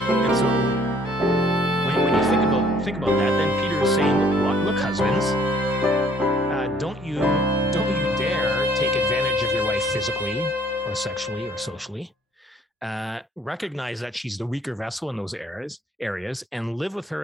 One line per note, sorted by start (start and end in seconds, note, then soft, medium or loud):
0.00 0.24 C2 medium
0.00 0.24 C3 medium
0.00 0.24 E4 medium
0.00 0.24 A4 medium
0.00 0.24 C5 loud
0.08 0.25 A3 medium
0.08 0.25 C4 medium
0.08 0.25 E4 medium
0.08 0.25 G4 medium
0.08 0.26 B4 medium
0.27 1.17 C2 medium
0.27 1.17 C3 medium
0.27 0.39 A#3 medium
0.27 1.17 A#3 medium
0.27 0.39 C4 medium
0.27 0.39 E4 medium
0.27 1.17 E4 medium
0.27 0.40 G4 medium
0.27 0.74 G4 loud
0.27 0.40 A#4 medium
0.41 0.89 A#3 medium
0.41 0.89 C4 medium
0.41 0.90 E4 medium
0.41 0.90 G4 medium
0.41 0.90 A#4 medium
0.75 1.01 G4 medium
1.04 2.85 C4 medium
1.04 2.85 D4 medium
1.04 2.89 A4 loud
1.19 2.10 F1 medium
1.19 2.10 F2 medium
1.19 1.62 C4 medium
1.19 1.62 D4 medium
1.19 1.63 F4 medium
1.19 1.63 G4 medium
1.19 1.28 G#4 medium
1.27 1.66 A4 medium
1.95 2.11 C4 medium
1.95 2.11 D4 medium
1.95 2.11 F4 medium
1.95 2.12 G4 medium
1.95 2.12 A4 medium
2.12 3.02 F#1 medium
2.12 3.02 F#2 medium
2.12 2.24 A3 medium
2.12 2.25 C4 loud
2.12 2.25 D#4 medium
2.12 2.25 F#4 medium
2.12 2.25 A4 loud
2.27 2.75 D#3 medium
2.27 2.75 A3 medium
2.27 2.75 C4 medium
2.27 2.76 F#4 medium
2.27 2.76 G#5 medium
3.05 3.96 G1 medium
3.05 3.96 G2 medium
3.05 3.48 G3 medium
3.05 3.48 C4 medium
3.05 3.13 D#4 medium
3.05 3.97 E4 medium
3.05 3.49 G4 medium
3.05 3.97 G4 medium
3.05 3.97 C5 loud
3.05 3.49 C5 medium
3.12 3.51 E4 medium
3.81 3.98 G3 medium
3.81 3.98 C4 medium
3.81 3.98 E4 medium
3.81 3.98 G4 medium
3.81 3.99 C5 loud
4.00 4.95 G1 medium
4.00 4.95 G2 medium
4.00 4.12 B3 medium
4.00 4.95 B3 medium
4.00 4.12 D4 medium
4.00 4.95 D4 medium
4.00 4.12 F4 medium
4.00 4.30 G4 loud
4.00 4.13 G4 medium
4.00 4.13 A4 medium
4.14 4.64 B3 medium
4.14 4.65 D4 medium
4.14 4.65 F4 medium
4.14 4.65 G4 medium
4.14 4.65 A4 medium
4.31 4.49 A4 medium
4.50 4.80 B4 loud
4.80 4.99 D5 loud
4.98 7.17 C2 medium
4.98 7.17 C3 medium
4.98 5.45 C4 medium
4.98 5.45 D4 medium
4.98 5.45 E4 medium
4.98 6.58 E4 medium
4.98 5.45 G4 medium
4.98 6.58 G4 medium
4.98 6.57 C5 medium
4.98 5.46 B5 medium
5.82 6.01 C4 medium
5.82 6.01 D4 medium
5.82 6.01 E4 medium
5.82 6.02 G4 medium
5.82 6.02 D5 medium
6.20 6.79 C4 medium
6.20 6.80 D4 medium
6.20 6.80 E4 medium
6.20 6.80 G4 medium
6.20 6.80 B5 medium
7.16 11.71 C4 medium
7.16 11.74 D4 medium
7.20 11.75 C2 medium
7.20 11.77 E4 medium
7.20 11.76 C5 loud
7.20 11.79 B5 medium